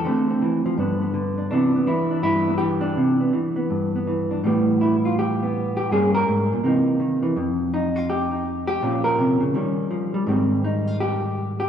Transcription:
Already playing: A4
0.05 D3 A3 C4
0.31 C4
0.42 E3
0.66 F3
0.78 G2 D3 B3 D4
1.02 B3
1.14 D3
1.38 D4
1.51 C3 E3 B3 D4
1.76 B3
1.87 E3 E4
2.11 D4
2.23 G2 E4
2.48 B3
2.58 E3 G4
2.81 D4
2.97 C3
3.21 B3
3.33 E3
3.56 B3
3.70 G2
3.96 B3
4.07 E3
4.31 D4
4.44 A2 E3 G3 B3 G4
4.81 E4
5.05 F4
5.19 G4
5.42 B3
5.77 G4
5.91 G2 G3 A#3 C#4 G#4
6.15 A#4
6.28 G#2
6.53 A#2
6.64 C3 E3 A#3 D#4
7.00 D#3
7.23 E3
7.36 F2
7.74 D#4
7.96 F4
8.10 G4
8.31 D#4
8.67 G4
8.82 A#2 F3 C#4 F4
9.04 A#4
9.19 C3
9.40 C#3
9.54 D#3 G3 C#4
9.91 F3
10.14 G3
10.27 G#2 D#3 G3 C4 G4
10.64 D#4
10.87 F4
11.00 G4
11.60 G4

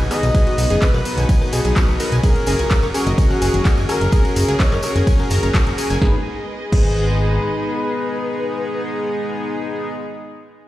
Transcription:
Already playing: F#3 B3 D#5
0.00 G#6, high conga
0.10 B3 D#4 F#4 G#4 B4 D#5 G#5, cross-stick, open hi-hat, tambourine, high woodblock
0.23 B1, closed hi-hat, tambourine
0.35 B3 D#4 F#4 G#4 B4 G#5, kick, closed hi-hat, ride
0.47 F#4 F#5, closed hi-hat, tambourine
0.58 B1, open hi-hat, tambourine
0.70 F#1 B3 D#4 F#4 G#4 B4 G#5, closed hi-hat, tambourine
0.82 B4 D#5 D#6, kick, clap, closed hi-hat, ride, tambourine
0.94 B1 B4 B5, tambourine, cowbell
1.05 B3 D#4 F#4 B4, open hi-hat, tambourine
1.17 B1 G#5 G#6, closed hi-hat, tambourine, high conga
1.29 G#5 G#6, kick, closed hi-hat, ride, tambourine
1.41 B3 D#4 F#4 B4, tambourine, cowbell, high conga, high woodblock
1.53 B1 G#4 G#5, open hi-hat, tambourine
1.65 B1 G#4 G#5, closed hi-hat, tambourine
1.76 B3 D#4 F#4 B4 D#5 D#6, kick, clap, closed hi-hat, ride, tambourine
1.88 B1, tambourine, high woodblock
2.00 B3 D#4 F#4 A#4 B4 A#5, open hi-hat, tambourine
2.12 B1 G#5 G#6, closed hi-hat, tambourine
2.23 C#4 F#4 G#4 A#4 G#5, kick, closed hi-hat, ride, tambourine
2.36 closed hi-hat, tambourine
2.46 F#1 G#4 G#5, open hi-hat, tambourine
2.59 C#2 C#4 F#4 G#4 A#4 G#5, closed hi-hat, tambourine
2.70 kick, clap, closed hi-hat, ride, tambourine
2.82 F#1 C#5 C#6, tambourine, cowbell
2.94 C#4 F#4 G#4 A#4 G#5, open hi-hat, tambourine
3.07 F#1 D#5 D#6, closed hi-hat, tambourine, high conga
3.18 kick, closed hi-hat, ride, tambourine
3.30 C#4 F#4 G#4 A#4 F#5, tambourine, high conga, high woodblock
3.42 F#1 G#4 G#5, open hi-hat, tambourine
3.53 F#1, closed hi-hat, tambourine, high conga
3.65 C#4 F#4 G#4 A#4 D#5 D#6, kick, clap, closed hi-hat, ride, tambourine
3.77 F#1 G#5 G#6, tambourine, high conga
3.89 C#4 F#4 G#4 A#4 G#5, cross-stick, open hi-hat, tambourine, high woodblock
4.01 F#1, closed hi-hat, tambourine
4.12 C#4 F#4 G#4 A#4 G#5, kick, closed hi-hat, ride, tambourine
4.25 F#4 F#5, closed hi-hat, tambourine
4.36 F#1, open hi-hat, tambourine
4.48 C#2 C#4 F#4 G#4 A#4 G#5, closed hi-hat, tambourine
4.60 C#5 D#5 D#6, kick, clap, closed hi-hat, ride, tambourine
4.72 F#1 A#4 A#5, clap, tambourine, cowbell
4.83 C#4 F#4 G#4 A#4, cross-stick, open hi-hat, tambourine
4.95 F#1 G#5 G#6, closed hi-hat, tambourine, high conga
5.07 G#5 G#6, kick, closed hi-hat, ride, tambourine
5.19 C#4 F#4 G#4 A#4, tambourine, cowbell, high conga, high woodblock
5.30 F#1 A#4 A#5, open hi-hat, tambourine
5.43 F#1 A#4 A#5, closed hi-hat, tambourine
5.54 C#4 F#4 G#4 A#4 F#5, kick, clap, closed hi-hat, ride, tambourine
5.66 F#1, closed hi-hat, tambourine, high woodblock
5.78 C#4 F#4 G#4 A#4 G#5, open hi-hat, tambourine
5.90 F#1 G#5 G#6, closed hi-hat, tambourine
6.02 G#1 G#3 B3 D#4 G#4 B4 D#5, kick, snare
6.72 G#1 G#3 B3 D#4 G#4 B4, kick, crash

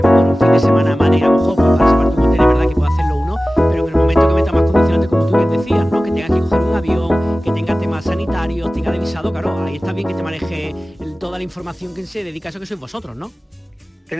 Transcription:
Already playing: B4
0.04 F#2 A#3 C#4 E4 F#4 C#5
0.41 A#2 A#3 C#4 E4 F#4 C#5
0.63 G#2 A#3 C#4 E4 F#4 C#5
1.00 F#2 A#3 C#4 E4 F#4 A#4
1.21 A#3 C#4 E4 F#4 C#5
1.41 E2
1.58 E2 A#3 C#4 E4 F#4 D#5
1.80 A1 A#3 C#4 E4 F#4 C#5
2.17 A#1 A#3 C#4 E4 F#4 A#4
2.39 B1 D#4 F#4 B4
2.77 D#2
2.87 B5
2.98 C#2 G#5
3.36 B1 F#5
3.47 D#5
3.56 E2 E4 G#4 B4
3.76 C#2
3.94 C#2 E4 G#4 B4
4.16 D2 E4 G#4 C#5
4.53 D#2 E4 G#4 B4
4.74 E2 G#3 B3 E4 B4
5.11 G#2 G#3 B3 E4 C#5
5.33 G#3 B3 E4 B4
5.70 F#2 G#3 B3 E4 G#4
5.92 G#3 B3 E4 G#4
6.11 E2
6.29 E2 G#3 B3 E4 F#4
6.52 D2 G#3 B3 E4 B4
6.88 D#2 G#3 B3 E4 F#4
7.10 E2 G#3 B3 E4 B4
7.47 G#2 G#3 B3 E4 B4
7.69 F#2 G#3 B3 E4 B4
8.05 E2 G#3 B3 E4 C#5
8.27 B1 G#3 B3 E4 B4
8.64 G#3 B3 E4 B4
8.76 C#2
8.86 E2 G#3 B3 E4 B4
9.24 F2 G#3 B3 E4 B4
9.45 F#2 F#3 C#4 E4 A#4
9.82 G#2 F#3 C#4 E4 A#4
10.04 F#2 F#3 C#4 E4 A#4
10.42 E2 F#3 C#4 E4 A#4
10.63 F#3 C#4 E4 G#4
11.00 D#2 F#3 C#4 E4 A#4
11.21 A1 F#3 C#4 E4 A#4
11.59 A#1 F#3 C#4 E4 A#4
11.81 B1 F#3 B3 D#4 B4
12.18 D#2 F#3 B3 D#4 B4
12.40 C#2 F#3 B3 D#4 B4
12.77 B1 F#3 B3 D#4 F#4 B5
12.99 F#3 B3 D#4 A4 G#5
13.18 B1
13.36 B1 F#3 B3 D#4 C#5 F#5
13.58 A1 F#3 B3 D#4 B4 F#5
13.95 A#1 F#3 B3 D#4 G#4 C#5

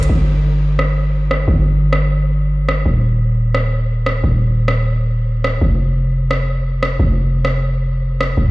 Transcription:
0.03 closed hi-hat
0.09 G1
0.79 cross-stick
1.31 cross-stick
1.48 G1
1.93 cross-stick
2.69 cross-stick
2.86 D#1
3.55 cross-stick
4.06 cross-stick
4.24 D#1
4.68 cross-stick
5.44 cross-stick
5.61 F1
6.31 cross-stick
6.83 cross-stick
7.00 F1
7.45 cross-stick
8.21 cross-stick
8.37 D1

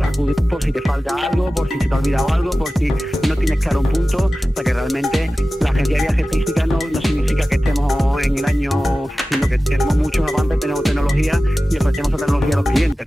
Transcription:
Already playing: G1
0.04 low conga, claves
0.14 closed hi-hat
0.28 G4
0.38 A#1, kick, closed hi-hat
0.52 A4
0.62 F1, closed hi-hat
0.75 G4
0.85 kick, claves
1.09 F4, closed hi-hat
1.23 D5, low woodblock
1.33 D4, kick
1.47 A#1
1.57 G1 G4, closed hi-hat
1.71 D4, claves
1.81 G1, kick, cabasa, claves
1.94 low conga
2.04 G4, closed hi-hat
2.18 G4, cabasa, low woodblock
2.28 A#1 A4, kick, cabasa
2.52 F1 G4, closed hi-hat
2.66 cabasa, claves
2.76 kick, cabasa
2.90 G1 G4, low conga
3.00 G4, closed hi-hat
3.13 A4, low conga, cabasa
3.23 kick, snare, cabasa
3.37 G1 G4
3.47 closed hi-hat, claves
3.61 cabasa
3.71 G1 G4, kick, cabasa
3.85 G4, low conga
3.95 A4, closed hi-hat
4.09 cabasa
4.19 A#1 G4, kick, cabasa
4.32 claves
4.42 F1, closed hi-hat
4.56 G4, cabasa
4.66 G4, kick, cabasa
4.80 A4
4.90 closed hi-hat
5.04 G4, cabasa, low woodblock
5.14 kick, snare, cabasa, claves
5.28 A#1
5.38 G1 G4, closed hi-hat
5.51 G4, cabasa
5.61 G1 A4, kick, cabasa
5.75 low conga
5.85 G4, closed hi-hat
5.99 cabasa, claves, low woodblock
6.09 A#1, kick, cabasa
6.23 G4
6.33 F1 G4, closed hi-hat
6.47 A4, cabasa
6.57 kick, cabasa
6.70 G1 G4, low conga
6.80 closed hi-hat, claves
6.94 low conga, cabasa
7.04 G4, kick, snare, cabasa
7.18 G1 G4
7.28 A4, closed hi-hat
7.42 cabasa
7.52 G1 G4, kick, cabasa
7.66 low conga, claves
7.76 closed hi-hat
7.90 G4, cabasa, low woodblock
8.00 A#1 G4, kick, closed hi-hat, cabasa
8.13 A4
8.23 F1, closed hi-hat
8.37 G4, cabasa
8.47 kick, cabasa, claves
8.71 G2 F4, closed hi-hat, low woodblock
8.85 A#1 A#4, closed hi-hat, cabasa, low woodblock
9.19 clap
9.33 clap
9.42 G1, kick, cabasa, claves
9.66 G4, closed hi-hat
9.80 G4, cabasa, low woodblock
9.90 A#1 A4, kick, cabasa
10.04 cabasa
10.14 F1 G4, closed hi-hat
10.28 G4, cabasa, claves
10.38 G4, kick, low conga, cabasa
10.52 G1 G4
10.61 F4 G4, closed hi-hat
10.75 A4, cabasa
10.85 kick, snare, cabasa
10.99 G1 G4
11.09 closed hi-hat, claves
11.23 cabasa
11.33 G1 G4, kick, cabasa
11.47 G4
11.57 A4, closed hi-hat
11.71 cabasa
11.81 A#1 G4, kick, cabasa
11.94 cabasa, claves
12.04 F1, closed hi-hat
12.18 D4 G4, cabasa
12.28 D4 G4, kick, cabasa
12.42 A4, low conga
12.52 G2, closed hi-hat
12.66 A#1 G4, cabasa, low woodblock
12.76 kick, snare, cabasa, claves

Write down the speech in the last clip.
acudir por si te falta algo, por si se te ha olvidado algo, por si no tienes claro un punto. O sea que realmente la agencia de viajes física no, no significa que estemos en el año, sino que tenemos muchos avances, tenemos tecnología y ofrecemos esa tecnología a los clientes